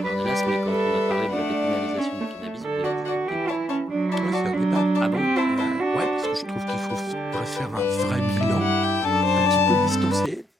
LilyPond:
<<
  \new Staff \with { instrumentName = "Violin" } { \time 6/8 \key d \major \tempo 4. = 94 d''4. e''4. | fis''4. e''4 r8 | r8 fis''8 fis''8 r8 a''8 a''8 | r8 a''8 a''8 r8 a''8 a''8 |
\key g \major r8 a''8 a''8 r8 a''8 a''8 | r8 g''8 g''8 r8 g''8 g''8 | b'8 c''8 d''8 e''8 fis''8 g''8 | a''2~ a''8 r8 | }
  \new Staff \with { instrumentName = "Violin" } { \time 6/8 \key d \major b'4. b'4. | d''4. cis''4 r8 | r8 d''8 d''8 r8 cis''8 cis''8 | r8 d''8 d''8 r8 d''8 d''8 |
\key g \major r8 c''8 c''8 r8 c''8 c''8 | r8 b'8 b'8 r8 b'8 b'8 | r4. g'4. | a'8 c''8 d''8 b'8 a'8 b'8 | }
  \new Staff \with { instrumentName = "Cello" } { \time 6/8 \key d \major b'8 g'8 g'8 a'4 g'8 | d'4. r4. | a'8 fis'8 fis'8 g'8 e'8 cis'8 | d'8 e'8 fis'8 d'4. |
\key g \major g'8 e'8 e'8 fis'4 a'8 | g'2~ g'8 r8 | g,2. | fis,4. g,4. | }
  \new Staff \with { instrumentName = "Viola" } { \time 6/8 \key d \major g2. | a4. cis'8 a8 a8 | d4. e4. | fis4. fis4. |
\key g \major c'4. d'4. | g4. d4. | d'4. e'4. | d'4. b8 c'8 d'8 | }
>>